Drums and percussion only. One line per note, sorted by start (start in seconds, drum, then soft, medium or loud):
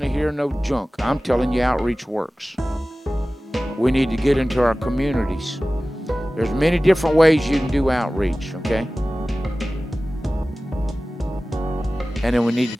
0.03 kick loud
0.51 kick loud
0.99 kick medium
0.99 cross-stick loud
0.99 snare loud
1.63 kick medium
1.79 cross-stick loud
2.58 kick loud
2.58 crash medium
3.06 kick loud
3.54 cross-stick loud
3.54 snare loud
3.86 kick loud
4.18 kick medium
4.18 snare medium
4.34 cross-stick loud
4.50 cross-stick loud
4.50 snare loud
5.14 kick loud
5.61 kick medium
6.09 kick medium
6.73 kick medium
6.89 cross-stick loud
7.05 snare medium
7.53 cross-stick medium
7.53 snare loud
7.69 kick loud
7.69 closed hi-hat medium
8.01 closed hi-hat medium
8.17 kick loud
8.33 closed hi-hat medium
8.65 cross-stick loud
8.65 snare loud
8.65 closed hi-hat medium
8.97 kick loud
8.97 closed hi-hat medium
9.29 kick medium
9.29 snare medium
9.29 closed hi-hat medium
9.45 cross-stick loud
9.60 cross-stick loud
9.60 snare loud
9.60 closed hi-hat medium
9.93 closed hi-hat medium
10.24 kick loud
10.24 closed hi-hat medium
10.56 closed hi-hat medium
10.72 kick medium
10.89 closed hi-hat medium
11.20 kick medium
11.20 closed hi-hat medium
11.52 closed hi-hat medium
11.84 kick medium
11.84 closed hi-hat medium
12.00 cross-stick loud
12.16 kick loud
12.16 snare medium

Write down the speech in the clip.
to hear no junk. I'm telling you, outreach works. We need to get into our communities. There's many different ways you can do outreach, okay? And then we need